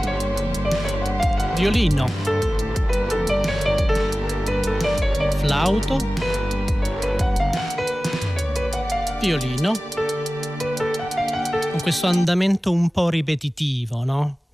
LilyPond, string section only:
\new Staff \with { instrumentName = "String section" } { \time 4/4 \key g \minor \tempo 4 = 176 << { c''1~ | c''1 | bes'1~ | bes'1~ |
bes'1~ | bes'1 | d''1~ | d''1 |
g''1 | } \\ { <d bes g'>1~ | <d bes g'>1~ | <d bes g'>1~ | <d bes g'>1~ |
<d bes g'>1~ | <d bes g'>1 | <d bes g'>1~ | <d bes g'>1~ |
<d bes g'>1 | } >> }